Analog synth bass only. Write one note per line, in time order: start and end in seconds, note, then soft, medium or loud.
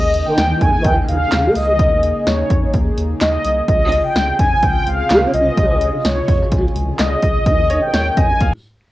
0.00 0.23 D#2 loud
0.38 0.54 D#2 loud
0.61 0.78 F2 medium
0.85 1.01 D#2 loud
1.08 1.25 D#2 loud
1.32 1.49 D#2 loud
1.56 1.81 C#2 loud
1.79 2.12 D#2 loud
2.27 2.43 D#2 loud
2.50 2.67 F2 medium
2.74 2.90 D#2 loud
2.98 3.14 D#2 loud
3.21 3.38 D#2 loud
3.45 3.61 C2 loud
3.68 4.01 C#2 loud
4.16 4.32 C#2 loud
4.39 4.56 F2 medium
4.63 4.79 C#2 loud
4.86 5.03 C#2 loud
5.10 5.27 C#2 loud
5.34 5.50 C2 medium
5.57 5.90 C#2 loud
6.05 6.21 C#2 loud
6.28 6.45 F2 loud
6.52 6.68 C#2 loud
6.75 6.92 C#2 loud
6.99 7.16 C#2 loud
7.23 7.39 C#2 medium
7.46 7.79 D#2 loud
7.94 8.10 D#2 loud
8.17 8.34 F2 medium
8.41 8.54 D#2 loud